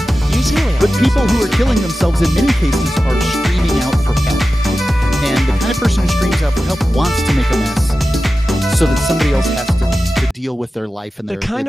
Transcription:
0.08 analog synth bass D2, reed electric piano F#3 A3 C#4 E4, string section D5 D6, kick, closed hi-hat, tambourine, crash, shaker
0.21 analog synth bass D2, tambourine
0.33 kick, open hi-hat, shaker
0.45 reed electric piano F#3 A3 C#4 E4, closed hi-hat, tambourine, shaker
0.57 kick, clap, closed hi-hat, shaker
0.70 tambourine
0.80 analog synth bass G2, reed electric piano A3 B3 D4 F#4, open hi-hat, shaker
0.93 trumpet section B4, closed hi-hat, tambourine, shaker
1.05 kick, closed hi-hat, tambourine, shaker
1.17 analog synth bass G1, reed electric piano A3 B3 D4 F#4, closed hi-hat, tambourine
1.28 analog synth bass D2, open hi-hat, shaker
1.41 reed electric piano A3 B3 D4 F#4, closed hi-hat, tambourine, shaker
1.52 trumpet section D5, kick, clap, closed hi-hat, shaker
1.66 analog synth bass G2, trumpet section D5, tambourine
1.76 reed electric piano A3 B3 D4 F#4, open hi-hat, shaker
1.90 closed hi-hat, tambourine, shaker
2.00 analog synth bass F2, reed electric piano A3 C4 E4 G4, kick, closed hi-hat, tambourine, shaker
2.14 analog synth bass F2, tambourine
2.25 kick, open hi-hat, shaker
2.37 reed electric piano A3 C4 E4 G4, closed hi-hat, tambourine, shaker
2.48 kick, clap, closed hi-hat, tambourine, shaker
2.62 tambourine
2.72 analog synth bass E2, reed electric piano A3 D4 F#4 G4, open hi-hat, shaker
2.85 trumpet section A4, closed hi-hat, tambourine, shaker
2.97 analog synth bass E2, kick, closed hi-hat, tambourine, shaker
3.09 reed electric piano A3 D4 F#4 G4, closed hi-hat, tambourine
3.21 analog synth bass E2, open hi-hat, shaker
3.33 reed electric piano A3 D4 F#4 G4, closed hi-hat, tambourine, shaker
3.45 kick, clap, closed hi-hat, tambourine, shaker
3.58 analog synth bass E2, clap, tambourine
3.68 analog synth bass D2, reed electric piano A3 D4 F#4 G4, open hi-hat, shaker
3.81 closed hi-hat, tambourine, shaker
3.92 analog synth bass D2, reed electric piano F#3 A3 C#4 E4, kick, closed hi-hat, shaker
4.06 analog synth bass D2, tambourine
4.17 kick, open hi-hat, shaker
4.30 reed electric piano F#3 A3 C#4 E4, closed hi-hat, tambourine, shaker
4.40 kick, clap, closed hi-hat, tambourine, shaker
4.53 tambourine
4.64 analog synth bass G2, reed electric piano A3 B3 D4 F#4, open hi-hat, shaker
4.78 trumpet section B4, closed hi-hat, tambourine, shaker
4.88 kick, closed hi-hat, tambourine, shaker
5.02 analog synth bass G1, reed electric piano A3 B3 D4 F#4, closed hi-hat, tambourine
5.13 analog synth bass D2, open hi-hat, shaker
5.25 reed electric piano A3 B3 D4 F#4, closed hi-hat, tambourine, shaker
5.36 trumpet section A4, kick, clap, closed hi-hat, tambourine, shaker
5.49 analog synth bass G2, tambourine
5.61 reed electric piano A3 B3 D4 F#4, open hi-hat, shaker
5.74 closed hi-hat, tambourine, shaker
5.84 analog synth bass F2, reed electric piano A3 C4 E4 G4, kick, closed hi-hat, tambourine, shaker
5.98 analog synth bass F2, tambourine
6.09 trumpet section D5, kick, open hi-hat, shaker
6.22 reed electric piano A3 C4 E4 G4, closed hi-hat, tambourine, shaker
6.32 kick, clap, closed hi-hat, tambourine, shaker
6.46 tambourine
6.56 analog synth bass E2, reed electric piano A3 D4 F#4 G4, open hi-hat, shaker
6.70 closed hi-hat, tambourine, shaker
6.81 analog synth bass E2, kick, closed hi-hat, tambourine, shaker
6.94 reed electric piano A3 D4 F#4 G4, closed hi-hat, tambourine
7.04 analog synth bass E1, trumpet section A4, open hi-hat, shaker
7.17 reed electric piano A3 D4 F#4 G4, closed hi-hat, tambourine, shaker
7.29 kick, clap, closed hi-hat, tambourine, shaker
7.41 clap, tambourine
7.52 analog synth bass A2, reed electric piano A3 D4 F#4 G4, open hi-hat, shaker
7.66 closed hi-hat, tambourine, shaker
7.76 analog synth bass D2, reed electric piano F#3 A3 C#4 E4, string section E5 E6, kick, closed hi-hat, tambourine, shaker
7.90 analog synth bass D2, tambourine
8.01 kick, open hi-hat, shaker
8.13 reed electric piano F#3 A3 C#4 E4, closed hi-hat, tambourine, shaker
8.25 kick, clap, closed hi-hat, shaker
8.37 tambourine
8.48 analog synth bass G2, reed electric piano A3 B3 D4 F#4, open hi-hat, shaker
8.62 trumpet section B4, closed hi-hat, tambourine, shaker
8.72 kick, closed hi-hat, tambourine, shaker
8.85 analog synth bass G1, reed electric piano A3 B3 D4 F#4, closed hi-hat, tambourine
8.96 analog synth bass D2, open hi-hat, shaker
9.10 reed electric piano A3 B3 D4 F#4, closed hi-hat, tambourine, shaker
9.20 trumpet section D5, kick, clap, closed hi-hat, shaker
9.34 analog synth bass G2, trumpet section D5, tambourine
9.44 reed electric piano A3 B3 D4 F#4, open hi-hat, shaker
9.57 closed hi-hat, tambourine, shaker
9.68 analog synth bass F2, kick, closed hi-hat, tambourine, shaker
9.82 analog synth bass F2, tambourine
9.92 kick, open hi-hat, shaker
10.06 closed hi-hat, tambourine, shaker
10.16 kick, clap, closed hi-hat, tambourine, shaker

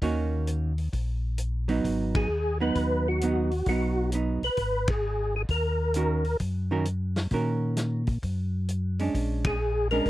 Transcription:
0.02 tonewheel organ D#2, hollow-body jazz guitar D#3 A#3 C#4 F#4, kick, open hi-hat
0.47 closed hi-hat
0.78 open hi-hat
0.93 tonewheel organ A#1, kick, open hi-hat
1.38 closed hi-hat
1.68 hollow-body jazz guitar F#3 B3 D#4, open hi-hat
1.84 tonewheel organ G#1, kick, open hi-hat
2.15 tonewheel organ G#4, kick, ride
2.28 tonewheel organ D#2
2.60 hollow-body jazz guitar F#3 B3 D#4, tonewheel organ B4
2.75 tonewheel organ D#2, kick, open hi-hat
3.08 tonewheel organ F#4
3.21 hollow-body jazz guitar F#3 B3 D#4, closed hi-hat
3.51 open hi-hat
3.66 tonewheel organ B1 F#4, hollow-body jazz guitar F#3 B3 D#4, kick, open hi-hat
4.12 hollow-body jazz guitar F#3 B3 D#4, closed hi-hat
4.41 tonewheel organ B1 B4, open hi-hat
4.57 tonewheel organ G#1, kick, open hi-hat
4.88 tonewheel organ G#4, kick, ride
5.36 tonewheel organ G#4
5.49 tonewheel organ D#2 A#4, kick, open hi-hat
5.94 hollow-body jazz guitar D#3 C#4 F#4 A#4, closed hi-hat
6.25 open hi-hat
6.40 tonewheel organ F#2, kick, open hi-hat
6.71 hollow-body jazz guitar D#3 C#4 F#4 A#4
6.85 closed hi-hat
7.16 snare, open hi-hat
7.31 tonewheel organ A#2, hollow-body jazz guitar D#3 C#4 F#4 A#4, kick, open hi-hat
7.77 snare, closed hi-hat
8.07 kick, open hi-hat
8.22 tonewheel organ F#2, kick, open hi-hat
8.68 closed hi-hat
8.99 hollow-body jazz guitar G#3 C#4 D4, open hi-hat
9.14 tonewheel organ A#1, kick, open hi-hat
9.44 tonewheel organ G#4, kick, ride
9.91 hollow-body jazz guitar G#3 C#4 D4, tonewheel organ A#4, open hi-hat
10.05 tonewheel organ F1, kick, open hi-hat

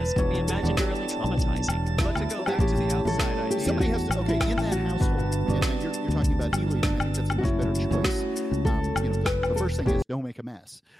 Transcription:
Already playing: fretless electric bass E1, nylon-string guitar B4, synth texture A5
0.05 shaker
0.16 fretless electric bass E1, tine electric piano B3 D4 E4 G4 C#5, kick, shaker
0.34 low conga, shaker
0.48 nylon-string guitar A4, shaker
0.63 fretless electric bass E1, tine electric piano B3 D4 E4 G4, high conga, low conga, shaker
0.67 tine electric piano D5
0.77 nylon-string guitar G4, kick, snare, shaker
0.95 shaker
1.09 shaker
1.24 fretless electric bass B1, shaker
1.38 kick, shaker
1.56 shaker
1.68 fretless electric bass E1, low woodblock, shaker
1.86 shaker
1.98 nylon-string guitar E4, kick, snare, shaker
2.15 fretless electric bass D2, low woodblock, shaker
2.30 shaker
2.46 nylon-string guitar G4, low woodblock, shaker
2.58 fretless electric bass A1, tine electric piano A3 C#4 E4 G4 C#5, nylon-string guitar G4, kick, shaker
2.76 low conga, shaker
2.90 shaker
3.05 fretless electric bass A1, tine electric piano G3 A3 C#4 E4 C#5, nylon-string guitar A4, high conga, low conga, shaker
3.19 kick, snare, shaker
3.50 nylon-string guitar G4, shaker
3.66 fretless electric bass E2, shaker
3.80 nylon-string guitar F#4, kick, shaker
3.98 shaker
4.09 fretless electric bass A1, low woodblock, shaker
4.21 nylon-string guitar F#4
4.28 nylon-string guitar E4, shaker
4.40 kick, snare, low woodblock, shaker
4.57 fretless electric bass A1, low woodblock, shaker
4.71 nylon-string guitar F#4, shaker
4.89 shaker
5.00 fretless electric bass G1, tine electric piano G3 B3 D4 F#4 B4, kick, shaker
5.18 low conga, shaker
5.32 shaker
5.46 fretless electric bass G1, tine electric piano B3 D4 F#4 G4 D5, high conga, low conga, shaker
5.61 kick, snare, shaker
5.80 shaker
5.94 shaker
6.08 fretless electric bass D2, shaker
6.22 kick, shaker
6.41 shaker
6.52 fretless electric bass G1, low woodblock, shaker
6.71 shaker
6.83 nylon-string guitar D4, kick, snare, shaker
6.99 fretless electric bass G1, low woodblock, shaker
7.14 shaker
7.30 low woodblock, shaker
7.38 nylon-string guitar F#4
7.43 fretless electric bass F#1, tine electric piano A3 C#4 E4 F#4 C#5, nylon-string guitar E4, kick, shaker
7.62 low conga, shaker
7.75 shaker
7.89 fretless electric bass F#1, tine electric piano A3 C#4 E4 F#4 C#5, high conga, low conga, shaker
8.04 nylon-string guitar F#4, kick, snare, shaker
8.36 shaker
8.51 fretless electric bass C#2, shaker
8.65 nylon-string guitar A4, kick, shaker
8.84 shaker
8.95 fretless electric bass F#1, low woodblock, shaker
9.13 shaker
9.25 nylon-string guitar B4, kick, snare, low woodblock, shaker
9.42 fretless electric bass E1, low woodblock, shaker
9.56 nylon-string guitar A4, shaker
9.75 shaker
9.85 fretless electric bass E1, tine electric piano B3 D4 E4 G4 C#5, nylon-string guitar G4, kick, shaker

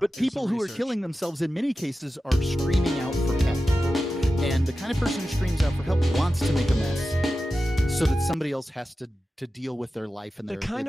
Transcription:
0.14 closed hi-hat
0.68 closed hi-hat
1.22 closed hi-hat
1.77 closed hi-hat
2.31 fingered electric bass F#1, string section F#3 C#4 F4 A#4, tine electric piano C#4 F4 G#4 A#4, kick, closed hi-hat
2.46 closed hi-hat
2.58 tine electric piano C#4 F4 G#4 C#5, closed hi-hat
2.73 fingered electric bass F1, horn section G#3 F4 G#4, kick, snare, closed hi-hat
2.85 horn section F#3 F4 A#4, snare
3.00 horn section A#3 F#4 C#5, closed hi-hat
3.13 fingered electric bass A#1, tine electric piano C#4 F4 G#4 A#4, closed hi-hat
3.27 horn section D#4 B4 D#5, closed hi-hat
3.39 fingered electric bass F#1, horn section A#3 F#4 C#5, kick, closed hi-hat
3.55 closed hi-hat
3.67 fingered electric bass F1, horn section F#3 F4 A#4, kick, closed hi-hat
3.83 tine electric piano C#4 F4 G#4 A4, closed hi-hat
3.91 tine electric piano A#4
3.95 snare
4.10 closed hi-hat
4.23 fingered electric bass F1, kick, closed hi-hat
4.38 tine electric piano C#4 F4 G#4 A#4, snare, closed hi-hat
4.50 fingered electric bass E1, string section E3 B3 D#4 G#4, closed hi-hat
4.66 closed hi-hat
4.78 closed hi-hat
4.93 fingered electric bass G#1, snare, closed hi-hat
5.06 snare
5.19 closed hi-hat
5.32 fingered electric bass G#1, closed hi-hat
5.48 closed hi-hat
5.60 fingered electric bass F#1, kick, snare
5.87 fingered electric bass E1, tine electric piano D#4 F#4 G#4 B4
6.02 snare
6.14 fingered electric bass F1, string section F3 D4, snare
6.41 fingered electric bass G1, tine electric piano D4 G4 G#4 B4, snare
6.56 snare
6.68 fingered electric bass F#1, tine electric piano C#4 F4 G#4 A#4, flute C#5, kick, crash
6.84 closed hi-hat
6.96 flute D#5, closed hi-hat
7.11 fingered electric bass F1, closed hi-hat
7.24 tine electric piano C#4 F4 G#4 A#4, snare
7.38 closed hi-hat
7.51 fingered electric bass A#1, flute F#5, open hi-hat
7.66 closed hi-hat
7.77 fingered electric bass F#1, tine electric piano C#4 F4 G#4 A#4, kick, closed hi-hat
7.92 closed hi-hat
8.05 fingered electric bass F1, flute G#5, kick, closed hi-hat
8.20 closed hi-hat

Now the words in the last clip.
But people some who are killing themselves in many cases are screaming out for help. And the kind of person who screams out for help wants to make a mess so that somebody else has to to deal with their life and the their kind